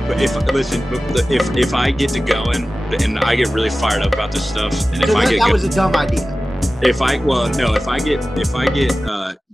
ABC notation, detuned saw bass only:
X:1
M:4/4
L:1/16
Q:"Swing 16ths" 1/4=132
K:Bdor
V:1 name="Detuned saw bass" clef=bass
B,,,2 F,,,8 B,,,6 | C,,2 G,,,8 C,,2 C,,4- | C,,2 G,,,6 G,,,2 B,,,2 E,, z G,,,2 | B,,,2 F,,,8 B,,,2 B,,,4- |
B,,,2 F,,,8 B,,,6 |]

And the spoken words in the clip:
But if listen, if if I get to going and I get really fired up about this stuff, and if so I get that was a dumb idea if I well no if I get if I get uh,